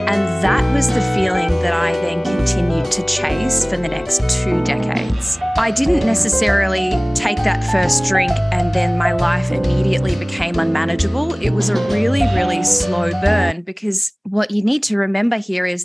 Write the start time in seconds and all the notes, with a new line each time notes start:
Already playing: F#2
0.00 C4 F#4 A4 E5
0.13 closed hi-hat
0.43 C2 G3 A3 D#4 F#4 A4 B4 G5
0.58 B1, kick, open hi-hat
0.88 D#4 A4 B4 F#5, snare, ride
1.19 F#2
1.34 D#2 D#4 A4 B4 G5
1.48 E2 G3 D4 F#4 B4, kick, open hi-hat
1.80 G3 D4 F#4 B4
1.94 closed hi-hat
2.24 G3 B3 D4 F#4 G4 D5, open hi-hat
2.39 B1, kick, open hi-hat
2.68 D4 G4 B4 E5
2.84 G1 G3 D4 F#4 B4, cross-stick, closed hi-hat
3.16 B3 F#4 G4 D5
3.29 F#1 A3 C4 E4 F#4 C5, kick, open hi-hat
3.60 G3 C4 E4 B4
3.74 A3 E4 F#4 C5, closed hi-hat
4.05 B3 E4 G4 D5, muted upright bass stroke, open hi-hat
4.20 B1 B3 F#4 A4 D#5, kick, open hi-hat
4.50 A3 B3 D#4 A4
4.65 high tom
4.80 high tom
4.95 snare
5.10 E2, kick, crash
5.41 F#5
5.55 D2 E5, kick, hi-hat pedal, ride
5.85 G3 D4 F#4 C#5, kick, ride
6.01 F#2 D5, kick, ride
6.16 E2
6.31 D2 C5
6.46 D2 E5, kick, hi-hat pedal, ride
6.77 F#5, ride
6.91 B1 A3 D4 F4 F5, kick, ride
7.23 F#5, muted upright bass stroke
7.36 A1 G5, kick, hi-hat pedal, ride
7.68 A5
7.82 E1 G#3 C4 D4 G#5, kick, ride
8.14 G5
8.27 G#1 E5, kick, hi-hat pedal, ride
8.59 F5, ride
8.73 A1 F#5, kick, ride
9.05 E5
9.18 B1 D5, kick, hi-hat pedal, ride
9.49 G3 C4 D4 B4 C5
9.63 C2, kick, ride
10.09 G2, kick, hi-hat pedal, ride
10.39 muted upright bass stroke
10.54 F#2 A3 C4 E4, kick, ride
10.98 E2, kick, hi-hat pedal, ride
11.30 ride
11.44 B2 G3 A3 D#4
11.59 snare
11.74 C5, snare
11.89 G2 D5, snare, hi-hat pedal
12.20 F5, kick, crash
12.35 E2 F#3 G3 D4 F#5, kick
12.67 B4
12.80 F#2 D5, kick, hi-hat pedal, ride
13.11 F#5, ride
13.25 F2 G#3 B3 D4 G#5, kick, ride